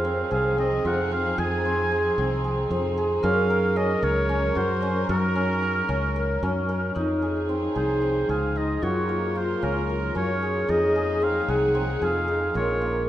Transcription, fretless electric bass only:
0.00 0.23 F2 medium
0.32 0.79 C2 medium
0.85 1.32 F2 medium
1.38 2.09 F2 medium
2.18 2.65 C2 medium
2.70 3.18 F2 medium
3.24 3.95 F#2 loud
4.03 4.50 C#2 medium
4.56 5.04 F#2 medium
5.09 5.80 F#2 loud
5.89 6.37 C#2 medium
6.43 6.90 F#2 medium
6.96 7.67 F2 medium
7.76 8.23 C2 medium
8.29 8.77 C#2 medium
8.83 9.54 F#2 medium
9.63 10.10 C#2 medium
10.16 10.63 F#2 medium
10.69 11.40 F2 medium
11.48 11.96 C2 medium
12.02 12.49 F2 medium
12.55 13.09 A#1 medium

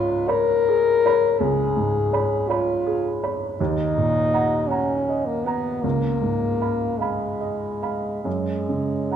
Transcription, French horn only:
0.00 0.29 F4 medium
0.28 1.42 A#4 loud
1.41 2.50 G#4 medium
2.48 3.30 F4 medium
3.58 4.69 D#4 medium
4.68 5.27 C#4 medium
5.26 5.45 A#3 medium
5.44 5.84 B3 medium
5.82 7.00 A#3 medium
6.98 8.23 G#3 medium
8.24 9.15 G#3 medium

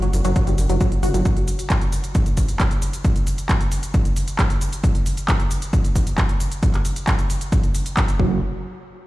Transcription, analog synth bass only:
0.14 0.22 F#1 medium
0.25 0.33 F#1 medium
0.47 0.55 F#1 medium
0.58 0.66 F#1 medium
0.70 0.78 F#1 medium
1.03 1.11 G1 medium
1.14 1.22 G1 medium
8.19 8.40 F#1 medium

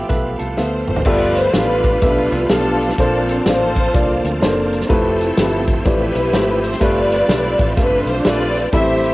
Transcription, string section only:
0.58 0.86 C5 medium
0.88 1.05 C5 medium
1.06 1.54 F4 medium
1.06 1.53 B4 medium
1.06 1.37 D5 loud
1.37 1.54 C5 loud
1.55 2.02 D4 medium
1.55 2.02 F4 medium
1.55 2.01 B4 loud
2.03 2.51 D4 medium
2.03 2.51 F4 medium
2.03 2.47 B4 medium
2.52 2.96 D4 medium
2.52 2.96 F4 medium
2.52 2.98 A4 medium
3.00 3.91 C4 medium
3.00 3.91 D4 medium
3.00 3.43 A4 medium
3.48 4.39 F4 medium
3.48 4.39 A4 medium
3.48 4.26 C5 loud
4.90 5.82 C4 medium
4.90 5.82 E4 medium
4.90 5.82 A4 medium
5.85 6.77 E4 medium
5.85 6.77 G4 medium
5.85 6.64 B4 loud
6.65 6.82 C5 medium
6.81 7.73 F4 medium
6.81 7.73 B4 medium
6.81 7.78 D5 loud
7.78 8.69 D4 medium
7.78 8.24 F4 medium
7.78 8.06 B4 loud
8.09 8.26 C5 loud
8.24 8.70 F4 medium
8.24 8.69 B4 medium
8.24 8.73 D5 loud
8.72 9.14 G4 medium
8.72 9.14 C5 medium
8.72 9.14 E5 loud

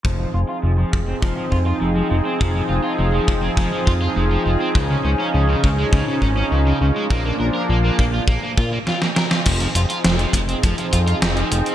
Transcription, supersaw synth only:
0.05 7.07 F3 medium
0.05 4.71 C4 medium
0.05 4.71 D#4 medium
0.05 8.83 G#4 medium
4.75 7.08 C#4 medium
4.75 7.08 D#4 medium
7.10 8.85 F3 medium
7.10 8.85 A#3 medium
7.10 8.85 D4 medium
9.45 11.75 F3 medium
9.45 11.75 C4 medium
9.45 11.75 D#4 medium
9.45 11.75 G#4 medium

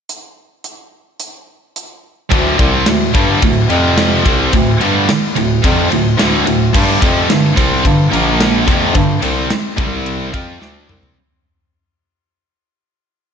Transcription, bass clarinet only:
2.32 2.57 D2 loud
2.59 2.84 C2 medium
2.87 3.12 D2 medium
3.14 3.40 G2 medium
3.43 3.68 D2 medium
3.70 4.21 F2 loud
4.26 4.51 C2 medium
4.53 4.79 D2 loud
4.82 5.07 G2 medium
5.37 5.62 D2 medium
5.64 5.89 F2 loud
5.91 6.17 D2 medium
6.19 6.44 D2 medium
6.45 6.71 D2 medium
6.74 7.00 G2 loud
7.02 7.27 F2 loud
7.29 7.55 G2 medium
7.57 7.82 C2 medium
7.85 8.10 G2 medium
8.12 8.63 A#1 loud
8.67 8.93 F2 medium
8.95 9.21 G2 loud
9.22 9.48 C2 loud
9.78 10.30 C2 medium
10.34 10.59 F2 medium
10.60 10.87 D2 medium
10.89 11.15 C2 medium

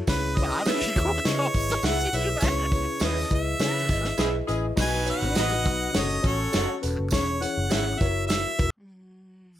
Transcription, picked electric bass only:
0.07 0.51 C#2 loud
0.82 muted picked electric bass stroke soft
0.96 1.18 D#2 medium
1.25 1.47 C#3 medium
1.54 1.76 G#1 medium
1.83 2.05 C#2 loud
2.13 2.35 B1 medium
2.43 2.86 C#2 loud
3.01 3.23 D#2 medium
3.32 3.53 C#2 medium
3.60 3.91 C#3 loud
3.89 4.11 G#1 medium
4.19 4.40 B1 medium
4.49 4.70 A1 medium
4.78 5.10 B1 loud
5.22 5.33 G#1 medium
5.37 5.66 A1 medium
5.66 5.88 B1 medium
5.96 6.17 F#1 loud
6.24 6.46 A1 medium
6.54 6.65 F#1 medium
6.84 6.95 E1 medium
6.99 7.12 F#1 medium
7.12 7.45 E1 loud
7.57 7.68 F#1 medium
7.73 7.94 G#1 medium
8.01 8.44 F#1 medium
8.59 8.71 E1 medium

